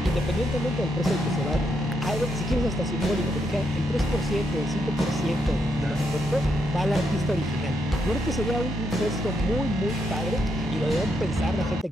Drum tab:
HH |o---o---o---o---|o---o---o---o---|o---o---o-------|
SD |----o-------o---|----o-------o---|----o-------o---|
T2 |----------------|----------------|--------------o-|
FT |----------------|----------------|---------------o|
BD |o-----o---o-----|o-----o---o-----|o-----o---o-----|